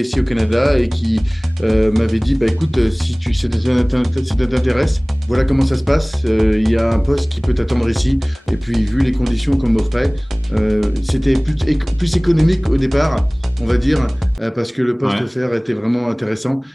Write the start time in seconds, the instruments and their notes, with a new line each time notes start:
0.13 analog synth bass E2, kick, closed hi-hat
0.26 closed hi-hat
0.39 analog synth bass E2, closed hi-hat
0.52 closed hi-hat
0.65 analog synth bass E2, kick, closed hi-hat
0.78 closed hi-hat
0.91 analog synth bass E2, closed hi-hat
1.05 closed hi-hat
1.18 analog synth bass E2, kick, closed hi-hat
1.31 closed hi-hat
1.44 analog synth bass E2, closed hi-hat
1.57 closed hi-hat
1.70 analog synth bass E2, kick, closed hi-hat
1.83 closed hi-hat
1.96 analog synth bass E2, closed hi-hat
2.09 closed hi-hat
2.22 analog synth bass E2, kick, closed hi-hat
2.35 closed hi-hat
2.48 analog synth bass E2, closed hi-hat
2.61 closed hi-hat
2.74 analog synth bass E2, kick, closed hi-hat
2.87 closed hi-hat
3.00 analog synth bass E2, closed hi-hat
3.13 closed hi-hat
3.26 analog synth bass E2, kick, closed hi-hat
3.39 closed hi-hat
3.52 analog synth bass E2, closed hi-hat
3.65 closed hi-hat
3.78 analog synth bass E2, kick, closed hi-hat
3.92 closed hi-hat
4.04 analog synth bass E2, closed hi-hat
4.17 closed hi-hat
4.31 analog synth bass D2, kick, closed hi-hat
4.44 closed hi-hat
4.57 analog synth bass D2, closed hi-hat
4.70 closed hi-hat
4.83 analog synth bass D2, kick, closed hi-hat
4.96 closed hi-hat
5.09 analog synth bass D2, closed hi-hat
5.22 closed hi-hat
5.35 analog synth bass D2, kick, closed hi-hat
5.48 closed hi-hat
5.61 analog synth bass D2, closed hi-hat
5.74 closed hi-hat
5.87 analog synth bass D2, kick, closed hi-hat
6.00 closed hi-hat
6.13 analog synth bass D2, closed hi-hat
6.26 closed hi-hat
6.39 analog synth bass D2, kick, closed hi-hat
6.52 closed hi-hat
6.65 analog synth bass D2, closed hi-hat
6.79 closed hi-hat
6.92 analog synth bass D2, kick, closed hi-hat
7.05 closed hi-hat
7.18 analog synth bass D2, closed hi-hat
7.31 closed hi-hat
7.44 analog synth bass D2, kick, closed hi-hat
7.57 closed hi-hat
7.70 analog synth bass D2, closed hi-hat
7.83 closed hi-hat
7.96 analog synth bass D2, kick, closed hi-hat
8.09 closed hi-hat
8.22 analog synth bass D2, closed hi-hat
8.35 closed hi-hat
8.48 analog synth bass A1, kick, closed hi-hat
8.61 closed hi-hat
8.74 analog synth bass A1, closed hi-hat
8.87 closed hi-hat
9.00 analog synth bass A1, kick, closed hi-hat
9.13 closed hi-hat
9.26 analog synth bass A1, closed hi-hat
9.39 closed hi-hat
9.52 analog synth bass A1, kick, closed hi-hat
9.66 closed hi-hat
9.79 analog synth bass A1, closed hi-hat
9.92 closed hi-hat
10.05 analog synth bass A1, kick, closed hi-hat
10.18 closed hi-hat
10.31 analog synth bass A1, closed hi-hat
10.44 closed hi-hat
10.57 analog synth bass A1, kick, closed hi-hat
10.70 closed hi-hat
10.83 analog synth bass A1, closed hi-hat
10.96 closed hi-hat
11.09 analog synth bass A1, kick, closed hi-hat
11.22 closed hi-hat
11.35 analog synth bass A1, closed hi-hat
11.48 closed hi-hat
11.61 analog synth bass A1, kick, closed hi-hat
11.74 closed hi-hat
11.87 analog synth bass A1, closed hi-hat
12.00 closed hi-hat
12.13 analog synth bass A1, kick, closed hi-hat
12.26 closed hi-hat
12.39 analog synth bass A1, closed hi-hat
12.52 closed hi-hat
12.65 analog synth bass B1, kick, closed hi-hat
12.78 closed hi-hat
12.91 analog synth bass B1, closed hi-hat
13.04 closed hi-hat
13.18 analog synth bass B1, kick, closed hi-hat
13.31 closed hi-hat
13.44 analog synth bass B1, closed hi-hat
13.57 closed hi-hat
13.70 analog synth bass B1, kick, closed hi-hat
13.83 closed hi-hat
13.96 analog synth bass B1, closed hi-hat
14.09 closed hi-hat
14.22 analog synth bass B1, kick, closed hi-hat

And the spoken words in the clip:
ici au Canada et qui m'avaient dit, bah, écoute, si tu si ça t'intéresse, voilà comment ça se passe. Euh, il y a un poste qui peut t'attendre ici. Et puis, vu les conditions qu'on m'offrait, euh, c'était plus, plus économique au départ, on va dire, euh, parce que le poste offert était vraiment intéressant.